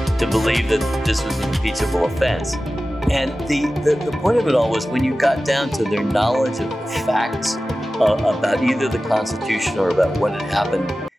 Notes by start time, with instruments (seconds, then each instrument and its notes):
Already playing: supersaw synth C3 C4 E4 G4
0.07 grand piano C3 C4 E4 G4 C5 E5, synth pluck A4, kick, closed hi-hat, ride
0.19 grand piano C3 C4 E4 G4 C5 E5, synth pluck C4, closed hi-hat, high conga, high woodblock
0.31 analog synth bass C2, synth pluck C4, open hi-hat, ride, low conga
0.44 grand piano C3 C4 E4 G4 C5 E5, synth pluck C5, closed hi-hat, high woodblock
0.55 grand piano C3 C4 E4 G4 C5 G5, synth pluck C4, kick, snare, clap, closed hi-hat, ride
0.69 synth pluck C4, snare, closed hi-hat, high conga, high woodblock
0.81 analog synth bass C2, grand piano C3 C4 E4 G4 C5 E5, synth pluck C5, open hi-hat, ride
0.93 grand piano C3 C4 E4 G4 C5 G5, synth pluck C4, closed hi-hat, high woodblock
1.05 grand piano C3 C4 E4 G4 C5 E5, synth pluck C4, kick, snare, closed hi-hat, ride, high conga, low conga
1.18 grand piano C3 C4 E4 G4 C5 E5, synth pluck A#4, snare, closed hi-hat, ride
1.30 analog synth bass C2, synth pluck C4, snare, open hi-hat, ride, high woodblock
1.42 analog synth bass C2, grand piano C3 C4 E4 G4 C5 G5, synth pluck C4, snare, clap, closed hi-hat, ride, high conga
1.54 synth pluck A4, kick, clap, closed hi-hat, ride, high woodblock
1.67 grand piano C3 C4 E4 G4 C5 G5, synth pluck C4, closed hi-hat
1.79 analog synth bass A#1, grand piano C4 E4 G4 C5 E5, synth pluck G4, open hi-hat, ride, high conga, high woodblock
1.92 synth pluck C4, closed hi-hat
2.04 supersaw synth D2 D3 F3 E5, grand piano D3 E4 F4 A4 D5 E5, synth pluck A4, ride, impact
2.16 synth pluck D4, high conga, high woodblock
2.28 synth pluck D4, ride, low conga
2.41 synth pluck G4
2.53 synth pluck D4, ride, high woodblock
2.65 synth pluck D4, snare, high conga
2.78 synth pluck F4, ride, high woodblock
2.90 synth pluck D4
3.02 synth pluck G4, ride, high conga, high woodblock
3.15 synth pluck D4
3.27 synth pluck D4, ride, high woodblock
3.39 synth pluck E4, snare, high conga
3.51 synth pluck D4, ride
3.64 synth pluck D4, high woodblock
3.76 synth pluck F4, ride, high conga
3.88 synth pluck D4, snare, high woodblock
4.01 supersaw synth D4, synth pluck F4, ride
4.12 synth pluck D4, high conga, high woodblock
4.25 synth pluck D4, ride, low conga
4.37 synth pluck A4, snare, high woodblock
4.50 synth pluck D4, ride
4.62 synth pluck D4, snare, high conga
4.74 synth pluck A4, ride, high woodblock
4.87 synth pluck D4
4.99 synth pluck D4, ride, high conga, low conga, high woodblock
5.12 synth pluck G4
5.23 synth pluck D4, snare, ride, high woodblock
5.36 synth pluck D4, snare, high conga
5.48 synth pluck A4, open hi-hat, high woodblock
5.61 synth pluck D4, ride
5.72 synth pluck G4, ride, high conga
5.85 synth pluck D4, high woodblock
5.97 grand piano A2 C4 E4 A4 C5 E5, supersaw synth A2 A3 C4 E4, synth pluck C5, ride
6.09 synth pluck E4, high conga, high woodblock
6.22 synth pluck E4, ride, low conga
6.34 synth pluck A4, high woodblock
6.46 synth pluck E4, ride
6.58 synth pluck E4, snare, high conga, high woodblock
6.71 synth pluck A4, ride
6.84 synth pluck E4
6.95 synth pluck A4, ride, high conga, high woodblock
7.08 synth pluck E4
7.20 synth pluck E4, ride, high woodblock
7.32 synth pluck G4, snare, high conga
7.45 synth pluck E4, ride, high woodblock
7.57 synth pluck E4
7.69 synth pluck A4, ride, high conga, high woodblock
7.81 synth pluck E4, snare
7.94 supersaw synth D4, synth pluck A4, ride
8.06 synth pluck E4, high conga, high woodblock
8.19 synth pluck E4, ride, low conga
8.31 synth pluck C5, snare, high woodblock
8.43 synth pluck E4, ride
8.55 synth pluck E4, snare, high conga, high woodblock
8.67 synth pluck C5, snare, ride
8.80 synth pluck E4, high woodblock
8.91 synth pluck E4, ride, high conga, low conga
9.05 synth pluck A4
9.16 synth pluck E4, ride, high woodblock
9.30 synth pluck E4, high conga
9.41 synth pluck G4, open hi-hat, high woodblock
9.54 synth pluck E4, ride
9.66 synth pluck F4, snare, ride, high conga, high woodblock
9.79 synth pluck E4
9.90 supersaw synth D2 D3 F3 D5, grand piano D3 D4 F4 A4 D5 F5, synth pluck A4, ride
10.03 synth pluck D4, high conga, high woodblock
10.15 synth pluck D4, ride, low conga
10.28 synth pluck G4
10.40 synth pluck D4, ride, high woodblock
10.52 synth pluck D4, snare, high conga
10.63 synth pluck F4, analog synth lead C5, ride, high woodblock
10.77 synth pluck D4
10.89 synth pluck G4, ride, high conga, high woodblock
11.02 synth pluck D4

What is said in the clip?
to believe that this was an impeachable offense. And the, the, the point of it all was when you got down to their knowledge of the facts uh, about either the Constitution or about what had happened